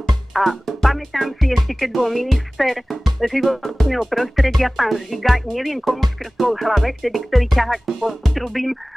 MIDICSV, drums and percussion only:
0, 0, Header, 1, 2, 480
1, 0, Start_track
1, 0, Tempo, 742666
1, 1498, Time_signature, 4, 2, 24, 8
1, 5558, End_track
2, 0, Start_track
2, 0, Title_t, "Drums"
2, 54, Note_on_c, 9, 42, 85
2, 56, Note_on_c, 9, 36, 106
2, 58, Note_on_c, 9, 37, 109
2, 119, Note_off_c, 9, 42, 0
2, 121, Note_off_c, 9, 36, 0
2, 123, Note_off_c, 9, 37, 0
2, 192, Note_on_c, 9, 42, 53
2, 257, Note_off_c, 9, 42, 0
2, 298, Note_on_c, 9, 42, 73
2, 298, Note_on_c, 9, 61, 82
2, 362, Note_off_c, 9, 61, 0
2, 363, Note_off_c, 9, 42, 0
2, 435, Note_on_c, 9, 42, 35
2, 439, Note_on_c, 9, 60, 68
2, 499, Note_off_c, 9, 42, 0
2, 503, Note_off_c, 9, 60, 0
2, 535, Note_on_c, 9, 42, 79
2, 538, Note_on_c, 9, 36, 99
2, 540, Note_on_c, 9, 60, 81
2, 600, Note_off_c, 9, 42, 0
2, 602, Note_off_c, 9, 36, 0
2, 605, Note_off_c, 9, 60, 0
2, 674, Note_on_c, 9, 42, 55
2, 739, Note_off_c, 9, 42, 0
2, 780, Note_on_c, 9, 42, 73
2, 783, Note_on_c, 9, 60, 78
2, 845, Note_off_c, 9, 42, 0
2, 847, Note_off_c, 9, 60, 0
2, 913, Note_on_c, 9, 36, 87
2, 918, Note_on_c, 9, 42, 36
2, 978, Note_off_c, 9, 36, 0
2, 983, Note_off_c, 9, 42, 0
2, 1009, Note_on_c, 9, 42, 97
2, 1016, Note_on_c, 9, 37, 101
2, 1018, Note_on_c, 9, 36, 115
2, 1073, Note_off_c, 9, 42, 0
2, 1081, Note_off_c, 9, 37, 0
2, 1083, Note_off_c, 9, 36, 0
2, 1155, Note_on_c, 9, 42, 56
2, 1220, Note_off_c, 9, 42, 0
2, 1258, Note_on_c, 9, 61, 75
2, 1260, Note_on_c, 9, 46, 72
2, 1322, Note_off_c, 9, 61, 0
2, 1324, Note_off_c, 9, 46, 0
2, 1390, Note_on_c, 9, 60, 53
2, 1393, Note_on_c, 9, 42, 36
2, 1455, Note_off_c, 9, 60, 0
2, 1457, Note_off_c, 9, 42, 0
2, 1495, Note_on_c, 9, 42, 95
2, 1497, Note_on_c, 9, 36, 123
2, 1497, Note_on_c, 9, 60, 65
2, 1560, Note_off_c, 9, 42, 0
2, 1562, Note_off_c, 9, 36, 0
2, 1562, Note_off_c, 9, 60, 0
2, 1635, Note_on_c, 9, 42, 51
2, 1699, Note_off_c, 9, 42, 0
2, 1734, Note_on_c, 9, 42, 76
2, 1799, Note_off_c, 9, 42, 0
2, 1877, Note_on_c, 9, 60, 76
2, 1878, Note_on_c, 9, 42, 36
2, 1941, Note_off_c, 9, 60, 0
2, 1942, Note_off_c, 9, 42, 0
2, 1978, Note_on_c, 9, 36, 105
2, 1979, Note_on_c, 9, 42, 88
2, 1983, Note_on_c, 9, 37, 117
2, 2043, Note_off_c, 9, 36, 0
2, 2043, Note_off_c, 9, 42, 0
2, 2047, Note_off_c, 9, 37, 0
2, 2114, Note_on_c, 9, 42, 54
2, 2178, Note_off_c, 9, 42, 0
2, 2218, Note_on_c, 9, 61, 82
2, 2219, Note_on_c, 9, 42, 73
2, 2283, Note_off_c, 9, 61, 0
2, 2284, Note_off_c, 9, 42, 0
2, 2355, Note_on_c, 9, 42, 33
2, 2359, Note_on_c, 9, 60, 69
2, 2419, Note_off_c, 9, 42, 0
2, 2424, Note_off_c, 9, 60, 0
2, 2455, Note_on_c, 9, 42, 77
2, 2457, Note_on_c, 9, 36, 97
2, 2458, Note_on_c, 9, 60, 86
2, 2519, Note_off_c, 9, 42, 0
2, 2522, Note_off_c, 9, 36, 0
2, 2522, Note_off_c, 9, 60, 0
2, 2595, Note_on_c, 9, 42, 55
2, 2659, Note_off_c, 9, 42, 0
2, 2699, Note_on_c, 9, 60, 74
2, 2700, Note_on_c, 9, 42, 70
2, 2764, Note_off_c, 9, 60, 0
2, 2765, Note_off_c, 9, 42, 0
2, 2833, Note_on_c, 9, 36, 89
2, 2836, Note_on_c, 9, 42, 37
2, 2897, Note_off_c, 9, 36, 0
2, 2900, Note_off_c, 9, 42, 0
2, 2931, Note_on_c, 9, 42, 101
2, 2937, Note_on_c, 9, 36, 116
2, 2938, Note_on_c, 9, 37, 110
2, 2995, Note_off_c, 9, 42, 0
2, 3002, Note_off_c, 9, 36, 0
2, 3003, Note_off_c, 9, 37, 0
2, 3074, Note_on_c, 9, 42, 54
2, 3139, Note_off_c, 9, 42, 0
2, 3175, Note_on_c, 9, 61, 79
2, 3178, Note_on_c, 9, 46, 82
2, 3240, Note_off_c, 9, 61, 0
2, 3243, Note_off_c, 9, 46, 0
2, 3311, Note_on_c, 9, 60, 54
2, 3314, Note_on_c, 9, 42, 35
2, 3376, Note_off_c, 9, 60, 0
2, 3379, Note_off_c, 9, 42, 0
2, 3416, Note_on_c, 9, 42, 99
2, 3417, Note_on_c, 9, 36, 123
2, 3417, Note_on_c, 9, 60, 64
2, 3481, Note_off_c, 9, 42, 0
2, 3482, Note_off_c, 9, 36, 0
2, 3482, Note_off_c, 9, 60, 0
2, 3555, Note_on_c, 9, 42, 52
2, 3619, Note_off_c, 9, 42, 0
2, 3654, Note_on_c, 9, 42, 70
2, 3718, Note_off_c, 9, 42, 0
2, 3795, Note_on_c, 9, 60, 81
2, 3796, Note_on_c, 9, 42, 36
2, 3860, Note_off_c, 9, 42, 0
2, 3860, Note_off_c, 9, 60, 0
2, 3895, Note_on_c, 9, 42, 89
2, 3896, Note_on_c, 9, 36, 110
2, 3899, Note_on_c, 9, 37, 107
2, 3959, Note_off_c, 9, 42, 0
2, 3961, Note_off_c, 9, 36, 0
2, 3963, Note_off_c, 9, 37, 0
2, 4029, Note_on_c, 9, 42, 54
2, 4094, Note_off_c, 9, 42, 0
2, 4135, Note_on_c, 9, 61, 83
2, 4137, Note_on_c, 9, 42, 76
2, 4199, Note_off_c, 9, 61, 0
2, 4201, Note_off_c, 9, 42, 0
2, 4273, Note_on_c, 9, 42, 35
2, 4274, Note_on_c, 9, 60, 69
2, 4338, Note_off_c, 9, 42, 0
2, 4339, Note_off_c, 9, 60, 0
2, 4374, Note_on_c, 9, 42, 77
2, 4375, Note_on_c, 9, 60, 76
2, 4377, Note_on_c, 9, 36, 105
2, 4439, Note_off_c, 9, 42, 0
2, 4440, Note_off_c, 9, 60, 0
2, 4442, Note_off_c, 9, 36, 0
2, 4514, Note_on_c, 9, 42, 55
2, 4578, Note_off_c, 9, 42, 0
2, 4617, Note_on_c, 9, 60, 73
2, 4622, Note_on_c, 9, 42, 66
2, 4682, Note_off_c, 9, 60, 0
2, 4686, Note_off_c, 9, 42, 0
2, 4753, Note_on_c, 9, 36, 91
2, 4757, Note_on_c, 9, 42, 37
2, 4818, Note_off_c, 9, 36, 0
2, 4822, Note_off_c, 9, 42, 0
2, 4852, Note_on_c, 9, 42, 96
2, 4858, Note_on_c, 9, 36, 113
2, 4859, Note_on_c, 9, 37, 107
2, 4916, Note_off_c, 9, 42, 0
2, 4923, Note_off_c, 9, 36, 0
2, 4924, Note_off_c, 9, 37, 0
2, 4997, Note_on_c, 9, 42, 56
2, 5061, Note_off_c, 9, 42, 0
2, 5094, Note_on_c, 9, 61, 72
2, 5101, Note_on_c, 9, 46, 73
2, 5158, Note_off_c, 9, 61, 0
2, 5165, Note_off_c, 9, 46, 0
2, 5230, Note_on_c, 9, 60, 57
2, 5234, Note_on_c, 9, 42, 34
2, 5295, Note_off_c, 9, 60, 0
2, 5298, Note_off_c, 9, 42, 0
2, 5335, Note_on_c, 9, 42, 98
2, 5335, Note_on_c, 9, 60, 66
2, 5336, Note_on_c, 9, 36, 120
2, 5399, Note_off_c, 9, 42, 0
2, 5400, Note_off_c, 9, 60, 0
2, 5401, Note_off_c, 9, 36, 0
2, 5472, Note_on_c, 9, 42, 53
2, 5536, Note_off_c, 9, 42, 0
2, 5558, End_track
0, 0, End_of_file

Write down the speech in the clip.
A pamätám si ešte, keď bol minister životného prostredia, pán Žiga, neviem komu skrslo v hlave, vtedy ktorý ťahať potrubím